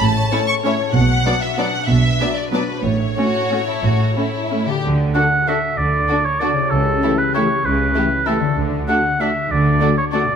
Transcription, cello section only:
0.02 0.26 A2 medium
0.95 1.19 B2 medium
1.89 2.13 B2 medium
2.84 3.10 A2 soft
3.84 4.10 A2 soft
4.84 5.10 D3 soft
5.78 6.03 D3 soft
6.71 6.97 C#3 soft
7.64 7.90 C#3 soft
8.57 8.83 D3 soft
9.51 9.76 D3 medium

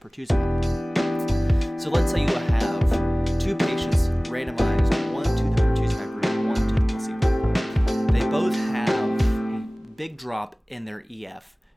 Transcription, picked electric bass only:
0.30 0.71 E1 loud
1.29 1.55 G1 medium
2.16 2.25 G1 medium
2.82 2.91 D#1 medium
2.94 3.45 E1 loud
3.81 muted picked electric bass stroke medium
3.93 4.18 E1 medium
4.47 muted picked electric bass stroke soft
4.59 4.84 G1 medium
5.25 5.92 A1 loud
6.57 6.82 G1 loud
7.43 7.53 A1 medium
8.09 8.19 G#1 medium

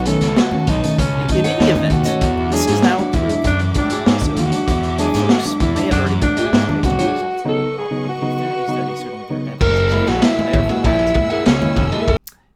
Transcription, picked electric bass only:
0.00 0.13 B1 loud
0.21 0.34 C#2 loud
0.52 muted picked electric bass stroke soft
0.68 0.80 B1 medium
0.99 1.24 C#2 loud
1.60 1.73 D#2 loud
1.91 2.04 D#2 loud
2.22 2.60 E2 medium
2.68 2.81 G#2 medium
2.99 muted picked electric bass stroke medium
3.14 3.27 E2 medium
3.45 3.70 F#2 loud
4.07 4.19 G#2 medium
4.37 4.50 D#2 loud
4.68 5.06 E2 loud
5.15 5.27 G#2 medium
5.46 muted picked electric bass stroke medium
5.61 5.73 E2 medium
5.91 6.17 F#2 loud
6.53 6.66 G#2 medium
6.84 6.96 C2 loud
9.61 10.00 F#1 loud
10.08 10.21 A#1 medium
10.39 muted picked electric bass stroke medium
10.54 10.67 A1 medium
10.85 11.10 A#1 loud
11.47 11.59 C#2 medium
11.77 11.90 F1 medium
12.08 12.17 F#1 loud

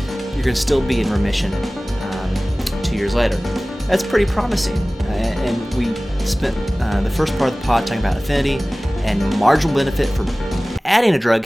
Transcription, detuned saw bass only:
0.33 0.69 G1 medium
0.68 0.83 D1 medium
0.92 1.00 G1 medium
1.16 1.45 G1 loud
1.52 1.60 G1 medium
1.88 1.96 G1 loud
2.12 2.22 G1 soft
2.25 2.61 G1 medium
2.60 2.76 D1 medium
2.85 2.92 G1 medium
3.08 3.37 G1 loud
3.45 3.52 G1 medium
3.80 3.88 G1 loud
4.17 4.45 G1 medium
4.52 4.67 G1 medium
4.76 4.91 F1 medium
5.00 5.29 G1 loud
5.36 5.43 G1 medium
5.72 5.80 G1 loud
5.96 6.06 G1 soft
6.08 6.45 G1 medium
6.43 6.59 D1 medium
6.68 6.76 G1 medium
6.92 7.21 G1 loud
7.28 7.36 G1 medium
7.64 7.72 G1 loud
8.00 8.37 G1 medium
8.36 8.51 D1 medium
8.59 8.68 G1 medium
8.85 9.13 G1 loud
9.20 9.27 G1 medium
9.56 9.64 G1 loud
9.80 9.90 G1 soft
9.92 10.29 G1 medium
10.28 10.43 D1 medium
10.52 10.60 G1 medium

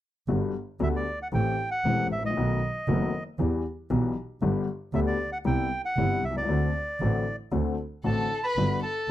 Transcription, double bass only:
0.28 0.50 G1 medium
0.80 1.02 D2 medium
1.33 1.55 A1 medium
1.84 2.06 E1 medium
2.10 2.35 A1 soft
2.35 2.58 B1 medium
2.88 3.09 F#1 medium
3.39 3.60 E2 medium
3.91 4.12 B1 medium
4.42 4.63 G1 medium
4.93 5.15 D2 medium
5.45 5.67 C2 medium
5.96 6.18 G1 medium
6.23 6.48 C2 soft
6.48 6.70 D2 medium
7.00 7.22 A1 medium
7.52 7.74 D2 medium
8.04 8.27 A1 medium
8.56 8.78 G1 medium

